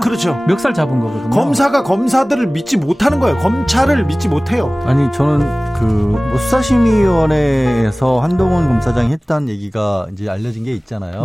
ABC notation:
X:1
M:4/4
L:1/16
Q:1/4=79
K:Bbphr
V:1 name="Felt piano"
B,4 [FB=d]4 [FBd]4 [FBd]4 | F,4 [FAc]4 [FAc]4 [FAc]4 | B,4 [ABd]4 [ABd]4 [ABd]4 |]
V:2 name="Flugelhorn"
F4 =D4 F4 z4 | B4 A4 F4 F3 z | d4 B2 z2 A2 F6 |]
V:3 name="Fingered electric bass" clef=bass
z16 | F,,3 E,, F,,8 B,,,2 F,,,2 | B,,,3 A,,, B,,,8 F,,,2 G,,,2 |]